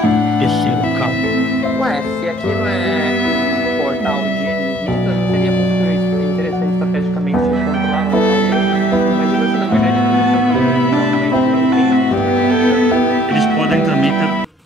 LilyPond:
<<
  \new Staff \with { instrumentName = "Viola" } { \time 3/4 \key e \minor \tempo 4 = 75 r2. | r2. | r2. | b'16 e''16 g''16 e''16 b'16 e''16 g''16 e''16 b'16 e''16 g''16 e''16 |
c''16 e''16 a''16 e''16 c''16 e''16 a''16 e''16 c''16 e''16 a''16 e''16 | b'16 e''16 g''16 e''16 b'16 e''16 g''16 e''16 b'16 e''16 g''16 e''16 | }
  \new Staff \with { instrumentName = "Violin" } { \time 3/4 \key e \minor fis''4 e''4 c''4 | e''2 e''4 | d''2~ d''8. r16 | r4 a'8 g'4. |
fis'4 e'4 e'8 fis'8 | g'8 a'8 g'8 fis'8 g'8 e'8 | }
  \new Staff \with { instrumentName = "Analog synth pad" } { \time 3/4 \key e \minor << { r2. | r2. | r2. | <e' e''>2.~ |
<e' e''>2. | <e' e''>2. | } \\ { r2. | r2. | r2. | b2. |
a2. | b2. | } >> }
  \new Staff \with { instrumentName = "Felt piano" } { \time 3/4 \key e \minor a,8 e8 e'8 a'8 e''8 a'8 | g,8 g8 e'8 b'8 e''8 b'8 | b,,8 fis,8 fis'8 a'8 fis''8 a'8 | e,4 <b e' e''>4 <b e' e''>4 |
a,4 <c e' e''>4 <c' e' e''>4 | g,4 <b e' e''>4 <b e' e''>4 | }
  \new Staff \with { instrumentName = "Cello" } { \time 3/4 \key e \minor d'4 c'4. r8 | b2 g4 | fis2 fis4 | g2. |
b4. d'8 c'4 | b4. a8 g4 | }
>>